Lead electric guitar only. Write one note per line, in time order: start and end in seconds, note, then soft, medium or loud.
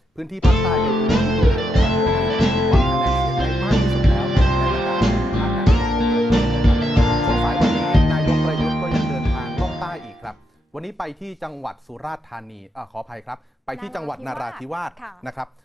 0.44 0.90 A4 medium
0.90 1.05 G4 medium
1.09 1.55 C5 medium
1.58 1.75 D5 medium
1.74 2.34 E5 medium
2.30 2.39 D5 medium
2.39 2.73 E5 medium
2.74 3.40 F5 loud
3.40 3.69 C5 medium
3.73 4.39 D5 medium
4.41 5.00 C5 medium
5.68 6.28 A#4 medium
6.33 6.83 D5 medium
6.82 6.96 E5 medium
6.96 7.61 F5 medium
7.62 7.95 F5 medium
7.94 8.61 D#5 medium
8.61 8.91 G5 medium
8.92 9.57 G5 medium
9.58 10.18 F5 medium